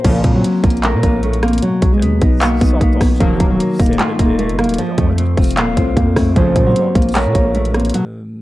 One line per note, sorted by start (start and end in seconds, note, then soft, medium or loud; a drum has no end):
0.05 0.24 A#1 loud
0.05 0.42 F2 loud
0.05 0.42 A#2 medium
0.05 0.42 C#3 loud
0.05 0.33 F3 medium
0.05 1.03 A#3 loud
0.05 kick loud
0.05 closed hi-hat medium
0.05 crash loud
0.24 0.43 A#2 loud
0.24 1.23 C4 medium
0.24 kick loud
0.24 closed hi-hat medium
0.35 0.62 F#3 medium
0.44 1.22 C#4 medium
0.44 closed hi-hat medium
0.64 0.95 A#1 loud
0.64 0.82 A#3 medium
0.64 1.02 F4 medium
0.64 kick loud
0.64 closed hi-hat medium
0.70 closed hi-hat medium
0.77 closed hi-hat soft
0.83 1.02 A3 medium
0.83 1.62 A#4 loud
0.83 clap loud
0.83 closed hi-hat medium
0.94 1.03 A#2 loud
1.03 1.60 A#1 loud
1.03 1.22 A#3 medium
1.03 1.62 F4 medium
1.03 kick medium
1.03 closed hi-hat loud
1.23 1.42 A3 medium
1.23 1.63 C#4 medium
1.23 closed hi-hat medium
1.33 closed hi-hat medium
1.43 1.61 A#3 medium
1.43 1.63 C4 medium
1.43 cross-stick loud
1.43 closed hi-hat soft
1.48 closed hi-hat medium
1.53 closed hi-hat medium
1.58 closed hi-hat medium
1.62 2.61 B2 medium
1.62 1.91 F#3 medium
1.62 closed hi-hat medium
1.82 2.03 B1 loud
1.82 2.81 F#3 medium
1.82 kick loud
1.82 closed hi-hat medium
1.93 2.20 G#3 medium
2.02 2.21 D#2 loud
2.02 2.80 B3 medium
2.02 closed hi-hat medium
2.21 2.60 B1 loud
2.21 2.40 B3 medium
2.21 2.60 D#4 medium
2.21 kick loud
2.21 closed hi-hat medium
2.41 2.60 A#3 medium
2.41 3.20 F#4 loud
2.41 clap loud
2.41 closed hi-hat medium
2.61 2.80 B1 loud
2.61 2.80 B3 medium
2.61 3.20 D#4 medium
2.61 kick medium
2.61 closed hi-hat loud
2.81 3.00 B1 loud
2.81 2.99 A#3 medium
2.81 3.20 B3 medium
2.81 kick medium
2.81 closed hi-hat medium
3.01 3.20 B1 loud
3.01 3.20 F#3 medium
3.01 3.19 B3 medium
3.01 kick medium
3.01 cross-stick medium
3.01 open hi-hat medium
3.20 3.39 D#1 loud
3.20 3.58 A#2 loud
3.20 4.19 D#3 loud
3.20 3.49 F3 medium
3.20 3.58 F#3 loud
3.20 3.58 A#3 loud
3.20 kick loud
3.20 closed hi-hat medium
3.40 3.59 D#1 loud
3.40 4.39 F#3 medium
3.40 kick loud
3.40 closed hi-hat medium
3.51 3.78 F#3 medium
3.60 4.37 A#3 loud
3.60 closed hi-hat medium
3.79 3.98 D#1 loud
3.79 3.98 A#3 medium
3.79 4.18 D#4 medium
3.79 kick loud
3.79 closed hi-hat medium
3.86 closed hi-hat medium
3.93 closed hi-hat soft
3.99 4.18 A3 medium
3.99 4.78 F4 loud
3.99 clap loud
3.99 closed hi-hat medium
4.19 4.51 D#1 loud
4.19 4.38 A#3 medium
4.19 4.78 D#4 medium
4.19 kick medium
4.19 closed hi-hat loud
4.39 4.57 A3 loud
4.39 4.78 A#3 loud
4.39 closed hi-hat medium
4.49 4.65 F#1 loud
4.49 closed hi-hat medium
4.58 4.78 F#3 medium
4.58 4.77 A#3 medium
4.58 cross-stick loud
4.58 closed hi-hat soft
4.64 4.77 D#1 loud
4.64 closed hi-hat medium
4.69 closed hi-hat medium
4.74 closed hi-hat medium
4.78 5.77 F3 medium
4.78 5.07 F3 loud
4.78 closed hi-hat medium
4.98 5.36 F2 loud
4.98 5.96 A3 medium
4.98 kick loud
4.98 closed hi-hat medium
5.08 5.36 A3 medium
5.18 5.77 C4 medium
5.18 closed hi-hat medium
5.37 5.59 F1 loud
5.37 5.56 C4 medium
5.37 5.76 F4 medium
5.37 kick loud
5.37 closed hi-hat soft
5.44 closed hi-hat medium
5.51 closed hi-hat medium
5.57 5.76 D#1 loud
5.57 5.76 A#3 medium
5.57 6.36 F5 loud
5.57 clap loud
5.57 closed hi-hat medium
5.77 5.96 C2 loud
5.77 5.95 C4 medium
5.77 6.36 F4 medium
5.77 kick medium
5.77 closed hi-hat loud
5.97 6.16 F2 loud
5.97 6.15 A#3 medium
5.97 6.36 C4 medium
5.97 kick loud
5.97 closed hi-hat medium
6.16 6.35 F2 loud
6.16 6.36 A3 medium
6.16 6.35 C4 medium
6.16 kick medium
6.16 cross-stick loud
6.16 open hi-hat medium
6.36 6.55 A#1 loud
6.36 6.74 F2 loud
6.36 6.74 A#2 medium
6.36 6.74 C#3 loud
6.36 6.65 F3 medium
6.36 7.35 A#3 loud
6.36 7.11 C5 loud
6.36 kick loud
6.36 closed hi-hat medium
6.56 6.75 A#2 loud
6.56 7.55 C4 medium
6.56 kick loud
6.56 closed hi-hat medium
6.66 6.94 F#3 medium
6.76 7.53 C#4 medium
6.76 closed hi-hat medium
6.95 7.27 A#1 loud
6.95 7.14 A#3 medium
6.95 7.34 F4 medium
6.95 kick loud
6.95 closed hi-hat medium
7.02 closed hi-hat medium
7.09 closed hi-hat soft
7.15 7.34 A3 medium
7.15 7.94 A#4 loud
7.15 7.90 C#5 medium
7.15 clap loud
7.15 closed hi-hat medium
7.26 7.34 A#2 loud
7.35 7.92 A#1 loud
7.35 7.53 A#3 medium
7.35 7.94 F4 medium
7.35 kick medium
7.35 closed hi-hat loud
7.55 7.73 A3 medium
7.55 7.94 C#4 medium
7.55 closed hi-hat medium
7.65 closed hi-hat medium
7.74 7.93 A#3 medium
7.74 7.94 C4 medium
7.74 cross-stick medium
7.74 closed hi-hat soft
7.80 closed hi-hat medium
7.85 closed hi-hat medium
7.90 closed hi-hat medium
7.94 8.05 B2 medium
7.94 8.05 F#3 loud
7.94 closed hi-hat medium